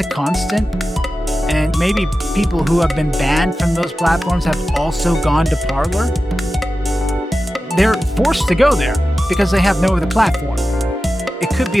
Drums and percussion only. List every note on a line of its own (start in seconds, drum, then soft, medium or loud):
0.03 closed hi-hat medium
0.11 cross-stick loud
0.26 closed hi-hat medium
0.34 open hi-hat loud
0.34 high conga medium
0.50 finger snap medium
0.58 kick loud
0.58 closed hi-hat medium
0.73 high conga medium
0.81 finger snap medium
0.81 open hi-hat loud
0.96 kick loud
0.96 closed hi-hat medium
1.04 cross-stick loud
1.04 closed hi-hat medium
1.27 open hi-hat medium
1.51 closed hi-hat medium
1.74 kick loud
1.74 open hi-hat loud
1.89 closed hi-hat medium
1.97 cross-stick loud
2.12 kick medium
2.12 closed hi-hat medium
2.20 finger snap soft
2.20 open hi-hat loud
2.44 kick loud
2.44 closed hi-hat medium
2.59 high conga medium
2.67 finger snap medium
2.67 open hi-hat loud
2.82 kick loud
2.82 closed hi-hat medium
2.90 cross-stick loud
2.90 closed hi-hat medium
3.13 open hi-hat medium
3.37 closed hi-hat medium
3.60 kick loud
3.60 open hi-hat loud
3.60 high conga medium
3.75 closed hi-hat medium
3.83 cross-stick loud
3.99 closed hi-hat medium
4.06 open hi-hat medium
4.06 high conga medium
4.22 finger snap medium
4.30 kick loud
4.30 closed hi-hat medium
4.45 high conga medium
4.53 finger snap medium
4.53 open hi-hat loud
4.68 kick loud
4.68 closed hi-hat medium
4.76 cross-stick loud
4.76 closed hi-hat medium
4.99 open hi-hat medium
5.23 closed hi-hat medium
5.46 kick loud
5.46 open hi-hat medium
5.61 closed hi-hat medium
5.69 cross-stick loud
5.84 kick medium
5.84 closed hi-hat medium
5.92 finger snap soft
5.92 open hi-hat medium
6.08 closed hi-hat soft
6.16 kick loud
6.16 closed hi-hat medium
6.31 high conga medium
6.39 finger snap medium
6.39 open hi-hat loud
6.54 kick loud
6.54 closed hi-hat medium
6.62 cross-stick loud
6.62 closed hi-hat medium
6.85 open hi-hat medium
7.09 closed hi-hat medium
7.32 kick loud
7.32 open hi-hat loud
7.32 high conga medium
7.47 closed hi-hat medium
7.55 cross-stick loud
7.71 closed hi-hat medium
7.78 open hi-hat medium
7.78 high conga medium
7.94 finger snap medium
8.02 kick loud
8.02 closed hi-hat medium
8.17 high conga medium
8.25 finger snap medium
8.25 open hi-hat loud
8.40 kick loud
8.40 closed hi-hat medium
8.48 cross-stick loud
8.48 closed hi-hat medium
8.71 open hi-hat medium
8.95 closed hi-hat medium
9.18 kick loud
9.18 open hi-hat medium
9.33 closed hi-hat medium
9.41 cross-stick loud
9.57 kick medium
9.57 closed hi-hat medium
9.64 finger snap soft
9.64 open hi-hat medium
9.88 kick loud
9.88 closed hi-hat medium
10.03 high conga medium
10.11 finger snap medium
10.11 open hi-hat loud
10.26 kick loud
10.26 closed hi-hat medium
10.34 cross-stick loud
10.34 closed hi-hat medium
10.57 open hi-hat medium
10.81 closed hi-hat medium
11.04 kick loud
11.04 open hi-hat loud
11.04 high conga medium
11.19 closed hi-hat medium
11.27 cross-stick loud
11.43 closed hi-hat medium
11.51 open hi-hat loud
11.51 high conga medium
11.66 finger snap medium